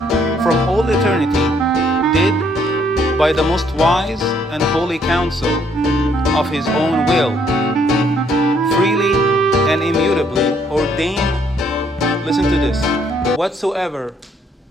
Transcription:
Already playing: clarinet A#3
0.09 upright bass E2, steel-string acoustic guitar C3 G3 A#3 E4 G4, clarinet A3
0.37 clarinet A#3
0.50 upright bass C2, steel-string acoustic guitar C3 G3 A#3 E4 G4
0.71 clarinet A#3
0.77 clarinet C4
0.92 upright bass G2, steel-string acoustic guitar C3 G3 A#3 E4 G4
1.18 clarinet D4
1.33 upright bass E2, steel-string acoustic guitar C3 G3 A#3 E4 G4
1.60 clarinet C4
1.74 upright bass F2, steel-string acoustic guitar F3 C4 D#4 A4
2.00 clarinet D#4, muted upright bass stroke
2.14 upright bass G2, steel-string acoustic guitar F3 C4 D#4 A4
2.41 clarinet G4
2.55 upright bass A2, steel-string acoustic guitar F3 C4 D#4 A4
2.96 upright bass D2, steel-string acoustic guitar F3 C4 D#4 A4
3.36 upright bass C2, steel-string acoustic guitar C3 G3 A#3 E4 G4
3.76 upright bass A#1, steel-string acoustic guitar C3 G3 A#3 E4
3.81 steel-string acoustic guitar G4
4.18 upright bass A1, steel-string acoustic guitar C3 G3 A#3 E4 G4
4.60 upright bass G1, steel-string acoustic guitar C3 G3 A#3 E4 G4
4.87 muted upright bass stroke
5.02 upright bass F1, steel-string acoustic guitar F3 C4 D#4 A4
5.42 upright bass A1, steel-string acoustic guitar F3 C4 D#4 A4
5.47 clarinet D#4
5.73 clarinet D4
5.84 upright bass C2, steel-string acoustic guitar F3 C4 D#4 A4
6.13 clarinet C4
6.25 upright bass F2, steel-string acoustic guitar F3 C4 D#4 A4
6.53 clarinet A#3
6.65 upright bass F#2, steel-string acoustic guitar C3 F#3 A3 D#4 F#4, clarinet A3
6.92 clarinet B3
7.07 upright bass G#2, steel-string acoustic guitar C3 F#3 A3 D#4 F#4
7.35 clarinet C4
7.47 upright bass A2, steel-string acoustic guitar C3 F#3 A3 D#4 F#4
7.75 clarinet D4
7.89 upright bass B2, steel-string acoustic guitar C3 F#3 A3 D#4 F#4
8.16 clarinet C4
8.29 steel-string acoustic guitar C3 G3 A#3 E4 G4, upright bass C3, clarinet D4
8.56 clarinet E4
8.70 upright bass A#2, steel-string acoustic guitar C3 G3 A#3 E4 G4
8.97 clarinet G4
9.12 upright bass A2, steel-string acoustic guitar C3 G3 A#3 E4 G4
9.52 upright bass G2, steel-string acoustic guitar C3 G3 A#3 E4 G4
9.94 upright bass E2, steel-string acoustic guitar E3 A#3 D4 G4
10.35 upright bass D2, steel-string acoustic guitar E3 A#3 D4 G4
10.76 upright bass A1, steel-string acoustic guitar F3 G3 C#4 F4 A4
11.16 upright bass C2, steel-string acoustic guitar F3 G3 C#4 F4 A4
11.57 upright bass D2, steel-string acoustic guitar D3 F3 C4 D4 A4
11.98 upright bass A#1, steel-string acoustic guitar D3 F3 C4 D4 A4, clarinet C4
12.29 clarinet D4
12.39 upright bass C2, steel-string acoustic guitar D3 F3 D4
12.43 steel-string acoustic guitar C4 A4
12.70 clarinet A3
12.81 upright bass D2, steel-string acoustic guitar D3 F3 C4 D4 A4
13.10 clarinet B3
13.22 upright bass G2, steel-string acoustic guitar D3 F3 B3 D4
13.26 steel-string acoustic guitar G4

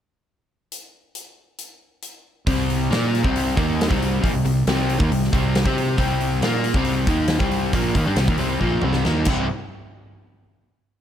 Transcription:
0.72 closed hi-hat
1.15 closed hi-hat
1.58 closed hi-hat
2.02 closed hi-hat
2.46 fingered electric bass C2, overdriven electric guitar C3 G3 C4, kick, open hi-hat
2.70 open hi-hat
2.91 fingered electric bass A#2, overdriven electric guitar A#3 F4 A#4, snare, open hi-hat
3.15 open hi-hat
3.23 fingered electric bass C2, overdriven electric guitar C3 G3 C4, kick
3.36 open hi-hat
3.56 fingered electric bass D#2, overdriven electric guitar D#3 A#3 D#4, kick, open hi-hat
3.81 snare, open hi-hat
3.88 fingered electric bass C2, overdriven electric guitar C3 G3 C4, kick
3.92 snare
4.02 open hi-hat
4.21 fingered electric bass A#1, overdriven electric guitar A#2 F3, kick, open hi-hat
4.33 fingered electric bass C2, overdriven electric guitar C3 G3
4.45 fingered electric bass C2, overdriven electric guitar C3 G3, open hi-hat
4.67 fingered electric bass C2, overdriven electric guitar C3 G3 C4, snare, open hi-hat
4.89 open hi-hat
4.99 fingered electric bass D#2, overdriven electric guitar D#3 A#3, kick
5.10 fingered electric bass C2, overdriven electric guitar C3 G3, open hi-hat
5.24 snare
5.32 fingered electric bass C2, overdriven electric guitar C3 G3 C4, kick, open hi-hat
5.55 snare, open hi-hat
5.66 fingered electric bass C3, overdriven electric guitar C4 G4 C5, kick
5.78 open hi-hat
5.98 fingered electric bass C2, overdriven electric guitar C3 G3 C4, kick, open hi-hat
6.21 open hi-hat
6.41 fingered electric bass A#2, overdriven electric guitar A#3 F4 A#4, snare, open hi-hat
6.64 open hi-hat
6.74 fingered electric bass C2, overdriven electric guitar C3 G3 C4, kick
6.85 open hi-hat
7.07 fingered electric bass D#2, overdriven electric guitar D#3 A#3 D#4, kick, open hi-hat
7.28 snare, open hi-hat
7.39 fingered electric bass C2, overdriven electric guitar C3 G3 C4, kick, snare
7.51 open hi-hat
7.73 fingered electric bass A#1, overdriven electric guitar A#2 F3 A#3, kick, open hi-hat
7.95 fingered electric bass D#2, overdriven electric guitar D#3 A#3, kick, open hi-hat
8.06 fingered electric bass G2, overdriven electric guitar G3 D4
8.16 fingered electric bass C2, overdriven electric guitar C3 G3, snare, open hi-hat
8.28 fingered electric bass D#2, overdriven electric guitar D#3 A#3, kick
8.38 fingered electric bass C2, overdriven electric guitar C3 G3 C4, open hi-hat
8.60 fingered electric bass A#1, overdriven electric guitar A#2 F3 A#3, kick
8.81 fingered electric bass C2, overdriven electric guitar C3 G3 C4, mid tom
8.93 snare
9.05 fingered electric bass D#2, overdriven electric guitar D#3 A#3 D#4, snare
9.25 fingered electric bass C2, overdriven electric guitar C3 E3 G3 C4, kick, crash
9.30 overdriven electric guitar E4

